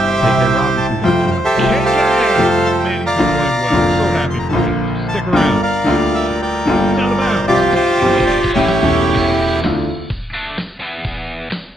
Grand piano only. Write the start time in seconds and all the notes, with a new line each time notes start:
Already playing: G1 G2 C3 E3 G3 E4
0.20 C2 C3 E3 G3 E4
1.03 F2 C3 F3 G3 A3 F4
1.56 C2 C3 G3 A3 F4
2.36 F2 C3 F3 G3 A3
2.40 F4
3.19 A#1 A#2 D3 F3 A#3 F4
3.70 F1 F2 D3 F3 A#3 F4
4.50 A#1 A#2 D3 F3 A#3 F4
5.33 G1 G2 D3 G3 A#3 F4
5.84 D2 D3 G3 A#3 F4
6.66 G1 G2 D3 G3 A#3 F4
7.48 C2 C3 F3 G3 C4 G4
8.02 G1 G2 F3 G3 C4 G4
8.56 A1 A2 E3 A3 C#4 G4
8.81 E1 E2 E3 A3 C#4 G4
9.64 D2 D3 E3 A3 D4 F4